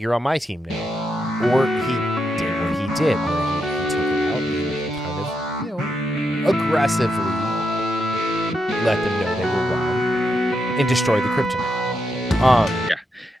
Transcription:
0.70 distorted electric guitar A2 E3 A3
1.24 distorted electric guitar E3 A3
1.43 distorted electric guitar A2 E3 A3, transistor combo organ F#4
1.62 distorted electric guitar E3 A3
1.80 distorted electric guitar A2 E3 A3, transistor combo organ E4
1.99 muted distorted electric guitar stroke
2.17 transistor combo organ C#4
2.34 distorted electric guitar E3 A3
2.71 muted distorted electric guitar stroke
2.88 distorted electric guitar A2 E3 A3, transistor combo organ C#4
3.24 distorted electric guitar D3 A3 D4, transistor combo organ D4
3.42 distorted electric guitar A3 D4
3.60 distorted electric guitar D3 A3 D4, transistor combo organ F#4
4.14 distorted electric guitar A3 D4
4.32 distorted electric guitar D3 A3 D4
4.50 distorted electric guitar A3 D4
4.70 distorted electric guitar D3 A3 D4
4.88 muted distorted electric guitar stroke
5.24 distorted electric guitar A3 D4
5.62 muted distorted electric guitar stroke
5.79 distorted electric guitar D3 A3 D4
6.15 distorted electric guitar D3 A3 D4
6.34 distorted electric guitar A3 D4
6.51 distorted electric guitar A2 E3 A3, transistor combo organ E4
7.05 distorted electric guitar A3
7.10 distorted electric guitar E3
7.23 distorted electric guitar A2 E3 A3
7.42 distorted electric guitar E3 A3
7.60 distorted electric guitar A2 E3 A3
7.79 muted distorted electric guitar stroke
8.00 transistor combo organ E4
8.13 distorted electric guitar E3 A3
8.51 transistor combo organ F#4, muted distorted electric guitar stroke
8.68 distorted electric guitar A2 E3 A3, transistor combo organ G#4
9.05 distorted electric guitar A2 E3 A3
9.24 distorted electric guitar E3 A3, transistor combo organ A4
9.41 distorted electric guitar B2 F#3 B3, transistor combo organ F#4
9.81 transistor combo organ F#4
9.96 distorted electric guitar F#3 B3
10.14 distorted electric guitar B2 F#3 B3
10.33 distorted electric guitar F#3 B3
10.51 distorted electric guitar B2 F#3 B3, transistor combo organ B4
10.69 muted distorted electric guitar stroke
11.05 distorted electric guitar F#3 B3
11.42 muted distorted electric guitar stroke
11.59 distorted electric guitar B2 F#3 B3
11.94 distorted electric guitar B2 F#3 B3
12.12 distorted electric guitar F#3 B3
12.30 picked electric bass A1, distorted electric guitar A2 E3 A3, transistor combo organ A4, kick, ride
12.67 ride
12.84 distorted electric guitar A3

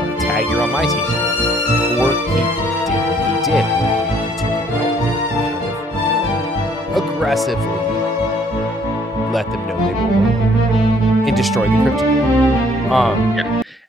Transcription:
Already playing: viola section F3 D4, violin section A4 D5
0.18 double bass section D2, cello section D3, viola section F3 D4, violin section A4 D5 C6
0.48 double bass section D2, cello section D3, viola section F3 D4, violin section A4 D5 D6
0.78 double bass section D2, cello section D3, viola section F3 D4, violin section A4 D5
1.08 double bass section A#1, cello section A#2, viola section F3 D4, violin section A#4 D5 F6
1.38 double bass section A#1, cello section A#2, viola section F3 D4, violin section A#4 D5
1.68 double bass section A#1, cello section A#2, viola section F3 D4, violin section A#4 D5 E6
1.98 double bass section A#1, cello section A#2, viola section F3 D4, violin section A#4 D5 D6
2.28 double bass section G1, cello section G2, viola section E3 E4, violin section A#4 E5 C6
2.58 double bass section G1, cello section G2, viola section E3 E4, violin section A#4 E5 A#5
2.89 double bass section G1, cello section G2, viola section E3 E4, violin section A#4 E5 G5
3.19 double bass section G1, cello section G2, viola section E3 E4, violin section A#4 E5
3.49 double bass section A1, cello section A2, viola section E3 C#4, violin section A4 E5
3.79 double bass section A1, cello section A2, viola section E3 C#4, violin section A4 E5
4.09 double bass section A1, cello section A2, viola section E3 C#4, violin section A4 E5
4.39 double bass section A1, cello section A2, viola section E3 C#4, violin section A4 E5
4.69 double bass section A#1, cello section A#2, viola section D3 D4, violin section F4 A#4 F5
5.00 double bass section A#1, cello section A#2, viola section D3 D4, violin section F4 A#4 A#5
5.31 double bass section A#1, cello section A#2, viola section D3 D4, violin section F4 A#4 A5
5.62 double bass section A#1, cello section A#2, viola section D3 D4, violin section F4 A#4 F5
5.92 double bass section G1, cello section G2, viola section E3 D4, violin section E4 A#4 A5
6.24 double bass section G1, cello section G2, viola section E3 D4, violin section E4 A#4 G5
6.55 double bass section G1, cello section G2, viola section E3 D4, violin section E4 A#4 E5
6.87 double bass section G1, cello section G2, viola section E3 D4, violin section E4 A#4 D5
7.20 double bass section A1, cello section A2, viola section E3 C#4, violin section E4 A4 C#5
7.54 double bass section A1, cello section A2, viola section E3 C#4, violin section E4 A4
7.87 double bass section A1, cello section A2, viola section E3 C#4, violin section E4 A4
8.19 double bass section A1, cello section A2, viola section E3 C#4, violin section E4 A4
8.51 double bass section A1, cello section A2, viola section E3 C#4, violin section E4 A4
8.82 double bass section A1, cello section A2, viola section E3 C#4, violin section E4 A4
9.13 double bass section A1, cello section A2, viola section E3 C#4, violin section E4 A4
9.46 double bass section A1, cello section A2, viola section E3 C#4, violin section E4 A4
9.77 double bass section F1, viola section F3, cello section F3, violin section F4
9.93 double bass section A1, violin section A3, viola section A3, cello section A3
10.07 double bass section G1, viola section G3, violin section G3, cello section G3
10.23 double bass section A#1, viola section A#3, violin section A#3, cello section A#3
10.38 double bass section A1, viola section A3, cello section A3, violin section A3
10.53 double bass section A#1, viola section A#3, violin section A#3, cello section A#3
10.69 double bass section A1, viola section A3, violin section A3, cello section A3
10.99 double bass section A1, viola section A3, cello section A3, violin section A3 A4
11.30 double bass section G1, viola section G3, cello section G3, violin section G3
11.61 double bass section A1, viola section A3, cello section A3, violin section A3
11.76 double bass section C2, viola section C4, violin section C4, cello section C4
11.92 double bass section D2, viola section D4, cello section D4, violin section D4
12.23 double bass section C2, viola section C4, violin section C4 G4, cello section C4
12.53 double bass section A#1, violin section A#3, viola section A#3, cello section A#3
12.84 double bass section G1, cello section G3, viola section G3, violin section G3 F4
13.14 double bass section A1, violin section A3, viola section A3, cello section A3
13.46 double bass section A#1, cello section A#3, viola section A#3, violin section A#3 D4

